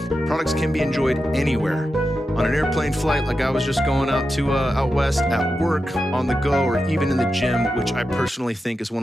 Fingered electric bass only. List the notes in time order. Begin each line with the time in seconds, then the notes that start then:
0.10 D#2
0.45 D#2
0.79 A#1
1.02 D#2
1.25 D#2
1.59 D#3
1.93 G#1
2.28 G#1
2.62 D#2
2.84 G#1
3.07 G#1
3.42 B1
3.76 C#2
4.11 C#2
4.45 G#1
4.69 C#2
4.92 C#2
5.26 F2
5.60 F#2
5.95 F#2
6.27 C#2
6.51 F#2
6.74 F#2
7.09 F#2
7.42 B1
7.77 B1
8.11 F#2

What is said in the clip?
Products can be enjoyed anywhere on an airplane flight, like I was just going out to uh, out west, at work, on the go, or even in the gym, which I personally think is one